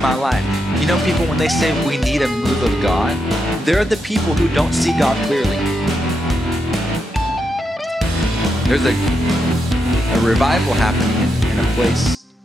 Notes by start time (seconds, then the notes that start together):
Already playing: A3
0.11 closed hi-hat
0.32 G1 G2 D3 G3, kick, closed hi-hat
0.54 closed hi-hat
0.73 E1 E2 B2 E3, snare
0.86 snare
0.96 D5, snare
1.08 snare
1.17 E1 E2 B2 E3, kick, closed hi-hat
1.39 closed hi-hat
1.47 G5
1.59 A1 A2 E3 A3 E5, snare, closed hi-hat
1.76 D5
1.82 closed hi-hat
1.90 B4
2.03 D5, kick, closed hi-hat
2.18 G#4
2.25 closed hi-hat
2.45 E1 E2 B2, snare, closed hi-hat
2.66 G1 G2 D3 G3, kick, closed hi-hat
2.87 E1 E2 B2 E3, kick, closed hi-hat
3.09 closed hi-hat
3.30 A1 A2 E3 A3, snare, closed hi-hat
3.52 closed hi-hat
3.64 snare
3.73 kick, closed hi-hat
3.94 closed hi-hat
4.15 E1 E2 B2, snare, closed hi-hat
4.36 G1 G2 D3 G3, kick, closed hi-hat
4.58 E1 E2 B2 E3, kick, closed hi-hat
4.81 closed hi-hat
4.88 G5
5.01 A1 A2 E3 A3 E5, snare, closed hi-hat
5.16 D5
5.23 closed hi-hat
5.31 B4
5.35 snare
5.44 G1 G2 D3 G3 D5, kick, closed hi-hat
5.59 G4
5.66 closed hi-hat
5.87 E1 E2 B2 E3, snare, closed hi-hat
6.09 closed hi-hat
6.30 E1 E2 B2 E3, kick, closed hi-hat
6.52 closed hi-hat
6.73 A1 A2 E3 A3, snare, closed hi-hat
6.95 closed hi-hat
7.16 A5, kick, crash
7.38 G5
7.59 E5
7.79 E5
8.01 E1 E2 B2 E3, kick, crash
8.22 A1 A2 E3 A3, kick, open hi-hat
8.44 E1 E2 B2, snare, open hi-hat
8.65 E1 E2 B2 E3, kick, open hi-hat
8.87 G1 G2 D3 G3, open hi-hat
9.07 E1 E2 B2 E3, kick, open hi-hat
9.29 snare, open hi-hat
9.50 E1 E2 B2, open hi-hat
9.71 E1 E2 B2 E3, kick
9.93 A1 A2 E3 A3, kick, open hi-hat
10.14 E1 E2 B2, snare, open hi-hat
10.35 E1 E2 B2 E3, kick, open hi-hat
10.57 G1 G2 D3 G3, open hi-hat
10.78 E1 E2 B2 E3, kick, open hi-hat
11.00 snare, open hi-hat
11.21 E1 E2 B2, open hi-hat
11.42 E1 E2 B2 E3, kick, open hi-hat
11.63 A1 A2 E3 A3, kick, open hi-hat
11.84 E1 E2 B2, snare, open hi-hat
12.06 E1 E2 B2 E3, kick, open hi-hat